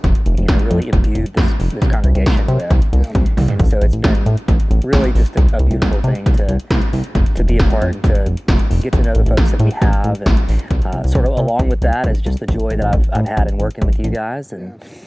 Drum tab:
HH |xxxxxxxxxxxxxxox|xxxxxxxxxxxxxxox|xxxxxxxxxxxxxxox|xxxxxxxxxxxxxxox|
SD |----o-------o---|----o-----------|----o-------o---|----o-------o---|
T1 |----------------|------------o---|----------------|----------------|
T2 |----------------|--------------o-|----------------|----------------|
FT |----------------|---------------o|----------------|----------------|
BD |o---o---o---o---|o---o---o---o---|o---o---o---o---|o---o---o---o---|

HH |xxxxxxxxxxxxxxox|xxxxxxxxxxxxxxox|xxxxxxxxxxxxxxxx|xxxxxxxxxxxxxxxx|
SD |----o-------o---|----o-------o---|----------------|----------------|
T1 |----------------|----------------|----------------|----------------|
T2 |----------------|----------------|----------------|----------------|
FT |----------------|----------------|----------------|----------------|
BD |o---o---o---o---|o---o---o---o---|o---o---o---o---|o---o---o---o---|